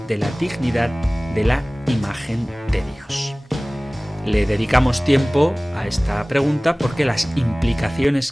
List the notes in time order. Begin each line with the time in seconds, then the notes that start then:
0.21 A1, snare, open hi-hat
0.62 E2, open hi-hat
1.03 kick, open hi-hat
1.45 C#2, kick, open hi-hat
1.87 snare, open hi-hat
2.27 open hi-hat
2.48 A2
2.69 C#2, kick, open hi-hat
3.09 C#3, open hi-hat
3.51 C#2, snare, open hi-hat
3.93 G#1, open hi-hat
4.33 kick, open hi-hat
4.75 F2, kick, open hi-hat
5.16 snare, open hi-hat
5.56 open hi-hat
5.80 B1
5.98 A1, kick, open hi-hat
6.39 A2, open hi-hat
6.80 A1, snare, open hi-hat
7.21 E2, open hi-hat
7.62 kick, open hi-hat